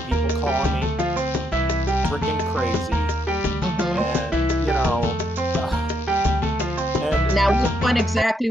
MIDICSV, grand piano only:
0, 0, Header, 1, 2, 480
1, 0, Start_track
1, 0, Tempo, 350058
1, 1364, Time_signature, 4, 2, 24, 8
1, 11271, End_track
2, 0, Start_track
2, 0, Title_t, "Grand piano"
2, 0, Program_c, 0, 0
2, 151, Note_on_c, 0, 58, 76
2, 153, Note_on_c, 0, 70, 78
2, 158, Note_on_c, 0, 82, 72
2, 550, Note_off_c, 0, 58, 0
2, 551, Note_off_c, 0, 70, 0
2, 554, Note_off_c, 0, 82, 0
2, 635, Note_on_c, 0, 55, 85
2, 642, Note_on_c, 0, 67, 86
2, 644, Note_on_c, 0, 79, 88
2, 1032, Note_off_c, 0, 55, 0
2, 1036, Note_off_c, 0, 67, 0
2, 1037, Note_off_c, 0, 79, 0
2, 1114, Note_on_c, 0, 57, 68
2, 1122, Note_on_c, 0, 69, 74
2, 1124, Note_on_c, 0, 81, 69
2, 1315, Note_off_c, 0, 57, 0
2, 1320, Note_off_c, 0, 69, 0
2, 1321, Note_off_c, 0, 81, 0
2, 1350, Note_on_c, 0, 53, 79
2, 1354, Note_on_c, 0, 65, 91
2, 1361, Note_on_c, 0, 77, 81
2, 1553, Note_off_c, 0, 53, 0
2, 1555, Note_off_c, 0, 65, 0
2, 1559, Note_off_c, 0, 77, 0
2, 1591, Note_on_c, 0, 60, 81
2, 1595, Note_on_c, 0, 72, 75
2, 1597, Note_on_c, 0, 84, 78
2, 1990, Note_off_c, 0, 60, 0
2, 1993, Note_off_c, 0, 72, 0
2, 1994, Note_off_c, 0, 84, 0
2, 2081, Note_on_c, 0, 52, 91
2, 2086, Note_on_c, 0, 64, 97
2, 2090, Note_on_c, 0, 76, 97
2, 2476, Note_off_c, 0, 52, 0
2, 2480, Note_off_c, 0, 64, 0
2, 2482, Note_off_c, 0, 76, 0
2, 2564, Note_on_c, 0, 55, 73
2, 2566, Note_on_c, 0, 67, 84
2, 2570, Note_on_c, 0, 79, 76
2, 2761, Note_off_c, 0, 55, 0
2, 2763, Note_off_c, 0, 67, 0
2, 2765, Note_off_c, 0, 79, 0
2, 2794, Note_on_c, 0, 58, 69
2, 2797, Note_on_c, 0, 70, 67
2, 2801, Note_on_c, 0, 82, 69
2, 2995, Note_off_c, 0, 58, 0
2, 2997, Note_off_c, 0, 70, 0
2, 3000, Note_off_c, 0, 82, 0
2, 3042, Note_on_c, 0, 57, 78
2, 3047, Note_on_c, 0, 69, 75
2, 3049, Note_on_c, 0, 81, 72
2, 3437, Note_off_c, 0, 57, 0
2, 3440, Note_off_c, 0, 69, 0
2, 3441, Note_off_c, 0, 81, 0
2, 3519, Note_on_c, 0, 60, 78
2, 3524, Note_on_c, 0, 72, 72
2, 3525, Note_on_c, 0, 84, 78
2, 3915, Note_off_c, 0, 60, 0
2, 3918, Note_off_c, 0, 72, 0
2, 3919, Note_off_c, 0, 84, 0
2, 3997, Note_on_c, 0, 58, 82
2, 3998, Note_on_c, 0, 70, 81
2, 4004, Note_on_c, 0, 82, 73
2, 4394, Note_off_c, 0, 58, 0
2, 4395, Note_off_c, 0, 70, 0
2, 4398, Note_off_c, 0, 82, 0
2, 4484, Note_on_c, 0, 55, 91
2, 4488, Note_on_c, 0, 67, 91
2, 4496, Note_on_c, 0, 79, 98
2, 4878, Note_off_c, 0, 55, 0
2, 4881, Note_off_c, 0, 67, 0
2, 4885, Note_off_c, 0, 79, 0
2, 4965, Note_on_c, 0, 57, 67
2, 4966, Note_on_c, 0, 69, 73
2, 4975, Note_on_c, 0, 81, 71
2, 5162, Note_off_c, 0, 57, 0
2, 5162, Note_off_c, 0, 69, 0
2, 5168, Note_off_c, 0, 81, 0
2, 5194, Note_on_c, 0, 53, 78
2, 5199, Note_on_c, 0, 77, 83
2, 5201, Note_on_c, 0, 65, 86
2, 5396, Note_off_c, 0, 53, 0
2, 5399, Note_off_c, 0, 77, 0
2, 5400, Note_off_c, 0, 65, 0
2, 5441, Note_on_c, 0, 60, 73
2, 5445, Note_on_c, 0, 72, 76
2, 5452, Note_on_c, 0, 84, 78
2, 5836, Note_off_c, 0, 60, 0
2, 5839, Note_off_c, 0, 72, 0
2, 5843, Note_off_c, 0, 84, 0
2, 5923, Note_on_c, 0, 52, 93
2, 5925, Note_on_c, 0, 64, 93
2, 5928, Note_on_c, 0, 76, 88
2, 6317, Note_off_c, 0, 52, 0
2, 6318, Note_off_c, 0, 64, 0
2, 6320, Note_off_c, 0, 76, 0
2, 6410, Note_on_c, 0, 55, 80
2, 6415, Note_on_c, 0, 67, 84
2, 6418, Note_on_c, 0, 79, 84
2, 6604, Note_off_c, 0, 55, 0
2, 6608, Note_off_c, 0, 67, 0
2, 6609, Note_off_c, 0, 79, 0
2, 6640, Note_on_c, 0, 58, 66
2, 6650, Note_on_c, 0, 70, 66
2, 6650, Note_on_c, 0, 82, 64
2, 6838, Note_off_c, 0, 58, 0
2, 6845, Note_off_c, 0, 70, 0
2, 6845, Note_off_c, 0, 82, 0
2, 6895, Note_on_c, 0, 57, 65
2, 6898, Note_on_c, 0, 69, 71
2, 6898, Note_on_c, 0, 81, 72
2, 7284, Note_off_c, 0, 57, 0
2, 7286, Note_off_c, 0, 69, 0
2, 7286, Note_off_c, 0, 81, 0
2, 7365, Note_on_c, 0, 60, 83
2, 7370, Note_on_c, 0, 72, 73
2, 7372, Note_on_c, 0, 84, 77
2, 7758, Note_off_c, 0, 60, 0
2, 7761, Note_off_c, 0, 72, 0
2, 7762, Note_off_c, 0, 84, 0
2, 7844, Note_on_c, 0, 58, 80
2, 7844, Note_on_c, 0, 70, 72
2, 7854, Note_on_c, 0, 82, 75
2, 8237, Note_off_c, 0, 58, 0
2, 8237, Note_off_c, 0, 70, 0
2, 8243, Note_off_c, 0, 82, 0
2, 8328, Note_on_c, 0, 55, 88
2, 8330, Note_on_c, 0, 79, 93
2, 8333, Note_on_c, 0, 67, 92
2, 8719, Note_off_c, 0, 55, 0
2, 8721, Note_off_c, 0, 79, 0
2, 8722, Note_off_c, 0, 67, 0
2, 8802, Note_on_c, 0, 57, 75
2, 8811, Note_on_c, 0, 69, 76
2, 8812, Note_on_c, 0, 81, 78
2, 8999, Note_off_c, 0, 57, 0
2, 9004, Note_off_c, 0, 69, 0
2, 9005, Note_off_c, 0, 81, 0
2, 9044, Note_on_c, 0, 53, 80
2, 9053, Note_on_c, 0, 65, 78
2, 9055, Note_on_c, 0, 77, 76
2, 9240, Note_off_c, 0, 53, 0
2, 9245, Note_off_c, 0, 65, 0
2, 9247, Note_off_c, 0, 77, 0
2, 9285, Note_on_c, 0, 60, 70
2, 9288, Note_on_c, 0, 72, 74
2, 9291, Note_on_c, 0, 84, 76
2, 9677, Note_off_c, 0, 60, 0
2, 9679, Note_off_c, 0, 72, 0
2, 9681, Note_off_c, 0, 84, 0
2, 9759, Note_on_c, 0, 52, 90
2, 9768, Note_on_c, 0, 64, 91
2, 9771, Note_on_c, 0, 76, 93
2, 10153, Note_off_c, 0, 52, 0
2, 10158, Note_off_c, 0, 64, 0
2, 10161, Note_off_c, 0, 76, 0
2, 10250, Note_on_c, 0, 55, 77
2, 10251, Note_on_c, 0, 67, 82
2, 10257, Note_on_c, 0, 79, 85
2, 10443, Note_off_c, 0, 55, 0
2, 10444, Note_off_c, 0, 67, 0
2, 10447, Note_off_c, 0, 79, 0
2, 10481, Note_on_c, 0, 58, 72
2, 10487, Note_on_c, 0, 70, 67
2, 10489, Note_on_c, 0, 82, 68
2, 10678, Note_off_c, 0, 58, 0
2, 10681, Note_off_c, 0, 70, 0
2, 10682, Note_off_c, 0, 82, 0
2, 10712, Note_on_c, 0, 57, 77
2, 10718, Note_on_c, 0, 69, 75
2, 10720, Note_on_c, 0, 81, 77
2, 11109, Note_off_c, 0, 57, 0
2, 11112, Note_off_c, 0, 69, 0
2, 11113, Note_off_c, 0, 81, 0
2, 11197, Note_on_c, 0, 60, 71
2, 11197, Note_on_c, 0, 72, 72
2, 11203, Note_on_c, 0, 84, 80
2, 11271, Note_off_c, 0, 60, 0
2, 11271, Note_off_c, 0, 72, 0
2, 11271, Note_off_c, 0, 84, 0
2, 11271, End_track
0, 0, End_of_file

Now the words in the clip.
People calling me freaking crazy, mhm. and you know, uh, and Now, which one exactly?